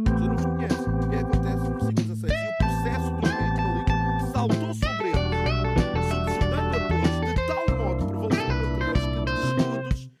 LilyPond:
<<
  \new Staff \with { instrumentName = "Clean electric guitar" } { \time 4/4 \key a \dorian \tempo 4 = 94 a8 r2. e''8 | a''4 a''8 a''8 a''8 r4 e''16 a'16 | d''16 a'16 e''16 a'16 d''16 a'16 e''16 a'16 d''16 a'16 e''16 a'16 d''16 a'16 c''8~ | c''8 r8 a'16 b'8 c''16 d''8 c''4 r8 | }
  \new Staff \with { instrumentName = "Clean electric guitar" } { \time 4/4 \key a \dorian r1 | r4 <a e' g' c''>8 r4. <a e' g' c''>8 r8 | r4 <e b d' g'>8 r4. <e b d' g'>8 r8 | r4 <c bes e' g'>8 r4. <c bes e' g'>8 r8 | }
  \new Staff \with { instrumentName = "Tonewheel organ" } { \time 4/4 \key a \dorian <b c' g'>4 <b c' g'>2 r4 | <b c' g'>4 <b c' g'>2 r4 | <g d' fis'>4 <g d' fis'>2 r4 | <bes d' e'>4 <bes, d' e'>2 r4 | }
  \new Staff \with { instrumentName = "Fingered electric bass" } { \clef bass \time 4/4 \key a \dorian a,,8 e,8. a,,8. a,,8. a,4~ a,16 | a,,8 e,8. a,,8. a,,8. a,4~ a,16 | e,,8 b,,8. e,,8. e,,8. e,4~ e,16 | c,8 g,8. c,8. c,8. c4~ c16 | }
  \new DrumStaff \with { instrumentName = "Drums" } \drummode { \time 4/4 <hh bd>8 hh8 <hh sn tamb>8 hh8 <hh bd>8 hh8 <hh sn tamb>8 <hh bd>8 | <hh bd>8 hh8 <hh sn tamb>8 hh8 <hh bd>8 hh8 <hh sn tamb>8 <hh bd>8 | <hh bd>8 hh8 <hh bd sn tamb>8 hh8 <hh bd>8 hh8 <hh sn tamb>8 <hh bd>8 | <hh bd>8 hh8 <hh sn tamb>8 hh8 <hh bd>8 hh8 <hh sn tamb>8 <hh bd>8 | }
>>